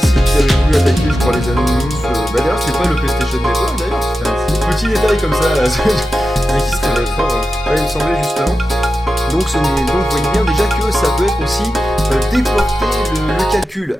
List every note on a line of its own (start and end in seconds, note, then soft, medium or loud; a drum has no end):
0.00 0.93 G#4 medium
0.00 0.95 F5 medium
0.00 0.95 D#6 medium
0.00 kick loud
0.00 snare medium
0.00 closed hi-hat medium
0.00 tambourine soft
0.16 0.48 F1 medium
0.16 0.36 F4 medium
0.16 0.36 G#4 medium
0.16 0.36 C5 medium
0.16 0.36 D#5 medium
0.16 0.36 G#5 medium
0.16 snare medium
0.16 tambourine soft
0.26 open hi-hat loud
0.26 tambourine medium
0.39 snare medium
0.39 closed hi-hat medium
0.39 tambourine soft
0.50 0.71 F1 loud
0.50 0.64 F4 medium
0.50 0.64 G#4 medium
0.50 0.64 C5 medium
0.50 0.64 D#5 medium
0.50 0.64 G#5 loud
0.50 kick loud
0.50 snare medium
0.50 clap loud
0.50 closed hi-hat medium
0.50 tambourine medium
0.63 tambourine soft
0.73 0.95 F2 loud
0.73 0.87 F4 medium
0.73 0.87 G#4 medium
0.73 0.87 C5 medium
0.73 0.87 D#5 medium
0.73 0.87 F5 medium
0.73 snare loud
0.73 open hi-hat medium
0.73 tambourine medium
0.80 closed hi-hat medium
0.86 snare medium
0.86 closed hi-hat medium
0.86 tambourine soft
0.97 2.82 A#1 medium
0.97 4.45 A#4 medium
0.97 4.45 G#5 medium
0.97 4.45 C#6 medium
0.97 closed hi-hat medium
0.97 tambourine soft
0.97 impact medium
0.97 shaker soft
1.10 tambourine soft
1.10 high woodblock medium
1.20 1.34 F4 medium
1.20 1.34 G#4 medium
1.20 1.34 A#4 medium
1.20 1.34 C#5 medium
1.20 1.34 G#5 medium
1.20 closed hi-hat soft
1.20 tambourine medium
1.20 shaker medium
1.33 closed hi-hat soft
1.33 tambourine soft
1.33 high woodblock medium
1.33 shaker soft
1.44 closed hi-hat soft
1.44 tambourine soft
1.44 shaker soft
1.56 1.76 F4 medium
1.56 1.76 G#4 medium
1.56 1.76 A#4 medium
1.56 1.76 C#5 medium
1.56 1.76 C6 loud
1.56 tambourine soft
1.67 closed hi-hat medium
1.67 tambourine medium
1.67 shaker medium
1.80 closed hi-hat soft
1.80 tambourine soft
1.80 shaker soft
1.91 closed hi-hat medium
1.91 tambourine medium
1.91 shaker soft
2.04 2.23 F4 medium
2.04 2.23 G#4 medium
2.04 2.23 A#4 medium
2.04 2.23 C#5 medium
2.04 2.23 G#5 medium
2.04 tambourine soft
2.14 tambourine medium
2.14 shaker medium
2.27 closed hi-hat soft
2.27 tambourine soft
2.27 shaker soft
2.37 2.71 F4 medium
2.37 2.71 G#4 medium
2.37 2.71 A#4 medium
2.37 2.71 C#5 medium
2.37 2.71 G#5 medium
2.37 closed hi-hat medium
2.37 tambourine soft
2.37 shaker soft
2.50 tambourine soft
2.61 closed hi-hat soft
2.61 tambourine medium
2.61 shaker medium
2.67 closed hi-hat medium
2.74 2.85 F4 medium
2.74 2.85 G#4 medium
2.74 2.85 A#4 medium
2.74 2.85 C#5 medium
2.74 2.85 G#5 medium
2.74 closed hi-hat soft
2.74 tambourine soft
2.74 shaker soft
2.84 4.46 A#1 medium
2.84 closed hi-hat medium
2.84 tambourine medium
2.84 shaker soft
2.97 tambourine soft
2.97 high woodblock medium
3.08 3.21 F4 medium
3.08 3.21 G#4 medium
3.08 3.21 A#4 medium
3.08 3.21 C#5 medium
3.08 3.21 G#5 medium
3.08 closed hi-hat soft
3.08 tambourine medium
3.08 shaker medium
3.21 closed hi-hat medium
3.21 tambourine soft
3.21 high woodblock medium
3.21 shaker soft
3.31 closed hi-hat soft
3.31 tambourine soft
3.31 shaker soft
3.44 3.64 F4 medium
3.44 3.64 G#4 medium
3.44 3.64 A#4 medium
3.44 3.64 C#5 medium
3.44 3.64 C6 loud
3.44 tambourine soft
3.55 closed hi-hat medium
3.55 tambourine medium
3.55 shaker medium
3.68 closed hi-hat soft
3.68 tambourine soft
3.68 shaker soft
3.78 closed hi-hat medium
3.78 tambourine soft
3.78 shaker soft
3.91 4.11 F4 medium
3.91 4.11 G#4 medium
3.91 4.11 A#4 medium
3.91 4.11 C#5 medium
3.91 4.11 G#5 medium
3.91 tambourine soft
4.01 tambourine medium
4.01 shaker medium
4.15 closed hi-hat soft
4.15 tambourine soft
4.15 shaker soft
4.25 4.58 F#4 medium
4.25 4.58 G#4 medium
4.25 4.58 C5 medium
4.25 4.58 D#5 medium
4.25 4.58 G#5 loud
4.25 closed hi-hat medium
4.25 tambourine soft
4.25 shaker soft
4.38 tambourine soft
4.48 6.34 G#1 medium
4.48 8.43 G#4 medium
4.48 6.34 F#5 medium
4.48 6.34 C6 medium
4.48 closed hi-hat soft
4.48 tambourine medium
4.48 shaker medium
4.55 closed hi-hat medium
4.61 4.73 F#4 medium
4.61 4.73 G#4 medium
4.61 4.73 C5 medium
4.61 4.73 D#5 medium
4.61 4.73 G#5 medium
4.61 closed hi-hat soft
4.61 tambourine soft
4.61 shaker soft
4.72 closed hi-hat medium
4.72 tambourine medium
4.72 shaker soft
4.85 tambourine soft
4.85 high woodblock medium
4.95 5.09 F#4 medium
4.95 5.09 G#4 medium
4.95 5.09 C5 medium
4.95 5.09 D#5 medium
4.95 5.09 G#5 medium
4.95 closed hi-hat soft
4.95 tambourine medium
4.95 shaker medium
5.08 closed hi-hat soft
5.08 tambourine soft
5.08 high woodblock medium
5.08 shaker soft
5.18 closed hi-hat soft
5.18 tambourine soft
5.18 shaker soft
5.32 5.51 F#4 medium
5.32 5.51 G#4 medium
5.32 5.51 C5 medium
5.32 5.51 D#5 medium
5.32 5.51 C6 loud
5.32 tambourine soft
5.42 closed hi-hat medium
5.42 tambourine medium
5.42 shaker medium
5.55 closed hi-hat soft
5.55 shaker soft
5.66 closed hi-hat medium
5.66 tambourine medium
5.66 shaker soft
5.78 5.98 F#4 medium
5.78 5.98 G#4 medium
5.78 5.98 C5 medium
5.78 5.98 D#5 medium
5.78 5.98 G#5 medium
5.78 tambourine soft
5.89 tambourine medium
5.89 shaker medium
6.02 closed hi-hat soft
6.02 tambourine soft
6.02 shaker soft
6.12 6.46 F4 medium
6.12 6.46 G#4 medium
6.12 6.46 C5 medium
6.12 6.46 D#5 medium
6.12 6.46 G#5 loud
6.12 closed hi-hat medium
6.12 tambourine medium
6.12 shaker soft
6.26 tambourine soft
6.36 8.21 F1 medium
6.36 8.45 F5 medium
6.36 8.45 D#6 medium
6.36 closed hi-hat soft
6.36 tambourine medium
6.36 shaker medium
6.42 closed hi-hat medium
6.49 6.60 F4 medium
6.49 6.60 G#4 medium
6.49 6.60 C5 medium
6.49 6.60 D#5 medium
6.49 6.60 G#5 medium
6.49 closed hi-hat soft
6.49 tambourine soft
6.49 shaker soft
6.59 closed hi-hat medium
6.59 tambourine soft
6.59 shaker soft
6.72 tambourine soft
6.72 high woodblock medium
6.83 6.97 F4 medium
6.83 6.96 G#4 medium
6.83 6.97 C5 medium
6.83 6.97 D#5 medium
6.83 6.97 G#5 medium
6.83 closed hi-hat soft
6.83 tambourine medium
6.83 shaker medium
6.96 closed hi-hat soft
6.96 tambourine soft
6.96 high woodblock medium
6.96 shaker soft
7.06 closed hi-hat soft
7.06 tambourine medium
7.06 shaker soft
7.19 7.39 F4 medium
7.19 7.39 G#4 medium
7.19 7.39 C5 medium
7.19 7.39 D#5 medium
7.19 7.39 C6 loud
7.19 tambourine soft
7.30 closed hi-hat medium
7.30 tambourine medium
7.30 shaker medium
7.43 closed hi-hat soft
7.43 tambourine soft
7.43 shaker soft
7.53 closed hi-hat medium
7.53 tambourine soft
7.53 shaker soft
7.66 7.86 F4 medium
7.66 7.86 G#4 medium
7.66 7.86 C5 medium
7.66 7.86 D#5 medium
7.66 7.86 G#5 medium
7.66 tambourine soft
7.77 tambourine medium
7.77 shaker medium
7.90 closed hi-hat soft
7.90 tambourine soft
7.90 shaker soft
8.00 8.33 F4 medium
8.00 8.33 G#4 medium
8.00 8.33 C5 medium
8.00 8.33 D#5 medium
8.00 8.33 G#5 medium
8.00 closed hi-hat medium
8.00 tambourine soft
8.00 shaker soft
8.14 tambourine soft
8.23 closed hi-hat soft
8.23 tambourine medium
8.23 shaker medium
8.30 closed hi-hat medium
8.36 8.46 F4 medium
8.36 8.46 G#4 medium
8.36 8.46 C5 medium
8.36 8.46 D#5 medium
8.36 8.46 G#5 medium
8.36 closed hi-hat soft
8.36 tambourine soft
8.36 shaker soft
8.47 10.32 A#1 medium
8.47 11.95 A#4 medium
8.47 10.33 G#5 medium
8.47 11.95 C#6 medium
8.47 closed hi-hat medium
8.47 tambourine soft
8.47 shaker soft
8.60 tambourine soft
8.60 high woodblock medium
8.70 8.84 F4 medium
8.70 8.84 G#4 medium
8.70 8.84 A#4 medium
8.70 8.84 C#5 medium
8.70 8.84 G#5 medium
8.70 closed hi-hat soft
8.70 tambourine medium
8.70 shaker medium
8.83 9.01 G#5 medium
8.83 closed hi-hat soft
8.83 tambourine soft
8.83 high woodblock medium
8.83 shaker soft
8.94 closed hi-hat soft
8.94 tambourine soft
8.94 shaker soft
9.07 9.26 F4 medium
9.07 9.26 G#4 medium
9.07 9.26 A#4 medium
9.07 9.26 C#5 medium
9.07 9.26 C6 loud
9.07 tambourine soft
9.17 closed hi-hat medium
9.17 tambourine medium
9.17 shaker medium
9.30 closed hi-hat soft
9.30 tambourine soft
9.30 shaker soft
9.41 closed hi-hat medium
9.41 tambourine soft
9.41 shaker soft
9.53 9.73 F4 medium
9.53 9.73 G#4 medium
9.53 9.73 A#4 medium
9.53 9.73 C#5 medium
9.53 9.73 G#5 medium
9.53 tambourine soft
9.64 9.74 A#5 medium
9.64 tambourine medium
9.64 shaker medium
9.77 9.95 G#5 medium
9.77 closed hi-hat soft
9.77 tambourine soft
9.77 shaker soft
9.87 10.21 F4 medium
9.87 10.21 G#4 medium
9.87 10.21 A#4 medium
9.87 10.21 C#5 medium
9.87 10.21 G#5 loud
9.87 closed hi-hat medium
9.87 tambourine soft
9.87 shaker soft
10.01 tambourine soft
10.10 closed hi-hat soft
10.10 tambourine medium
10.10 shaker medium
10.17 closed hi-hat medium
10.24 10.35 F4 medium
10.24 10.35 G#4 medium
10.24 10.35 A#4 medium
10.24 10.35 C#5 medium
10.24 10.35 G#5 medium
10.24 closed hi-hat soft
10.24 tambourine soft
10.24 shaker soft
10.34 11.96 A#1 medium
10.34 11.97 A#5 medium
10.34 closed hi-hat medium
10.34 tambourine soft
10.34 shaker soft
10.47 10.54 G#5 medium
10.47 tambourine soft
10.47 high woodblock medium
10.58 10.71 F4 medium
10.58 10.72 G#4 medium
10.58 10.71 A#4 medium
10.58 10.72 C#5 medium
10.58 10.71 G#5 medium
10.58 10.66 G#5 medium
10.58 closed hi-hat soft
10.58 tambourine medium
10.58 shaker medium
10.71 11.26 G#5 medium
10.71 closed hi-hat soft
10.71 tambourine soft
10.71 high woodblock medium
10.71 shaker soft
10.81 closed hi-hat soft
10.81 tambourine medium
10.81 shaker soft
10.93 11.14 F4 loud
10.93 11.14 G#4 medium
10.93 11.14 A#4 medium
10.93 11.14 C#5 medium
10.93 11.14 C6 loud
10.93 tambourine soft
11.05 closed hi-hat medium
11.05 tambourine medium
11.05 shaker medium
11.18 closed hi-hat soft
11.18 tambourine soft
11.18 shaker soft
11.28 11.65 G#5 medium
11.28 closed hi-hat medium
11.28 tambourine soft
11.28 shaker soft
11.41 11.61 F4 medium
11.41 11.61 G#4 medium
11.41 11.61 A#4 medium
11.41 11.61 C#5 medium
11.41 11.61 G#5 medium
11.41 tambourine soft
11.52 tambourine medium
11.52 shaker medium
11.65 closed hi-hat soft
11.65 tambourine soft
11.65 shaker soft
11.75 12.08 F#4 medium
11.75 12.08 G#4 medium
11.75 12.08 C5 medium
11.75 12.08 D#5 medium
11.75 12.08 G#5 loud
11.75 closed hi-hat medium
11.75 tambourine soft
11.75 shaker soft
11.88 tambourine soft
11.98 13.64 G#1 medium
11.98 13.64 G#4 medium
11.98 13.64 F#5 medium
11.98 13.64 C6 medium
11.98 closed hi-hat soft
11.98 tambourine medium
11.98 shaker medium
12.05 closed hi-hat medium
12.12 12.23 F#4 medium
12.12 12.23 G#4 medium
12.12 12.23 C5 medium
12.12 12.23 D#5 medium
12.12 12.23 G#5 medium
12.12 closed hi-hat medium
12.12 tambourine soft
12.12 shaker soft
12.22 closed hi-hat medium
12.22 tambourine soft
12.22 shaker soft
12.35 tambourine soft
12.35 high woodblock medium
12.45 12.59 F#4 medium
12.45 12.59 G#4 medium
12.45 12.59 C5 medium
12.45 12.59 D#5 medium
12.45 12.59 G#5 medium
12.45 closed hi-hat soft
12.45 tambourine medium
12.45 shaker medium
12.58 12.76 G#5 medium
12.58 closed hi-hat medium
12.58 tambourine soft
12.58 high woodblock medium
12.58 shaker soft
12.69 closed hi-hat soft
12.69 tambourine medium
12.69 shaker soft
12.82 13.01 F#4 medium
12.82 13.01 G#4 medium
12.82 13.01 C5 medium
12.82 13.01 D#5 medium
12.82 13.01 C6 loud
12.82 tambourine soft
12.91 closed hi-hat medium
12.91 tambourine medium
12.91 shaker medium
13.05 closed hi-hat medium
13.05 tambourine soft
13.05 shaker soft
13.15 closed hi-hat medium
13.15 tambourine medium
13.15 shaker soft
13.28 13.48 F#4 medium
13.28 13.48 G#4 medium
13.28 13.48 C5 medium
13.28 13.48 D#5 medium
13.28 13.48 G#5 medium
13.28 tambourine soft
13.39 13.50 A#5 medium
13.39 tambourine medium
13.39 shaker medium
13.52 13.64 G#5 medium
13.52 closed hi-hat medium
13.52 tambourine soft
13.52 shaker soft